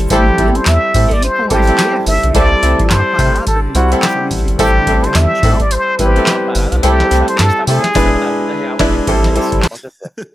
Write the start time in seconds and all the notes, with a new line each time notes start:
Already playing: G3 C4 E4 A4
0.10 A1 G3 A3 C4 E4 G4 A4, kick, closed hi-hat, tambourine
0.38 A1 A3 C4 E4 G4 A4, kick, closed hi-hat
0.55 C5, closed hi-hat
0.66 E2 E5, snare, clap, closed hi-hat, tambourine
0.94 A2 A3 C4 E4 G4 A4, kick, open hi-hat, tambourine
1.11 D5, kick, closed hi-hat
1.22 C5, closed hi-hat, tambourine
1.50 A1 G3 C4 E4 G4 A4, kick, closed hi-hat, tambourine
1.67 A3 C4 E4 G4 A4, closed hi-hat
1.78 snare, clap, closed hi-hat, tambourine
2.06 G1 E5, open hi-hat, tambourine
2.23 B1, closed hi-hat
2.34 C2 G3 A3 C4 E4 G4 A4 D5, kick, closed hi-hat, tambourine
2.62 C2 A3 C4 E4 G4 A4, closed hi-hat
2.79 kick, closed hi-hat
2.90 G2 C5, snare, clap, closed hi-hat, tambourine
3.18 C3 A3 C4 E4 G4 A4, kick, open hi-hat, tambourine
3.36 closed hi-hat
3.47 A4, kick, closed hi-hat, tambourine
3.75 C2 G3 C4 E4 F#4 F#5, closed hi-hat, tambourine
3.91 A3 C4 E4 G4 A4, closed hi-hat
4.03 snare, clap, closed hi-hat, tambourine
4.31 A1, kick, open hi-hat, tambourine
4.48 G#1, closed hi-hat
4.59 A1 G3 A3 C4 E4 G4 A4, kick, closed hi-hat, tambourine
4.87 A1 A3 C4 E4 G4 A4, kick, closed hi-hat
5.04 C5, closed hi-hat
5.14 E2 E5, snare, clap, closed hi-hat, tambourine
5.43 A2 A3 C4 E4 G4 A4, kick, open hi-hat, tambourine
5.60 D5, kick, closed hi-hat
5.71 C5, closed hi-hat, tambourine
5.99 A1 G3 B3 E4 G4 B4, kick, closed hi-hat, tambourine
6.06 C4
6.16 A3 C4 E4 G4 A4, closed hi-hat
6.27 snare, clap, closed hi-hat, tambourine
6.55 G1, open hi-hat, tambourine
6.72 B1, closed hi-hat
6.83 C2 G3 A3 C4 E4 G4 A4, closed hi-hat, tambourine
7.00 snare
7.11 C2 A3 C4 E4 G4 A4, closed hi-hat
7.28 C5, closed hi-hat
7.38 G2 A4, snare, clap, closed hi-hat, tambourine
7.67 C3 A3 C4 E4 G4 G#4 A4, open hi-hat, tambourine
7.84 snare, closed hi-hat
7.95 E1 G#3 B3 D4 E4 G#4 B4, kick, snare, crash
8.79 E1 G#3 B3 D4 E4 G#4 B4, kick, snare, crash
9.07 A1 G3 C4 E4 G4 A4 C5, kick, closed hi-hat, crash
9.24 snare, closed hi-hat
9.35 G3 C4 E4 G4 A4 C5, closed hi-hat
9.52 G1, kick, closed hi-hat
9.63 snare, clap, closed hi-hat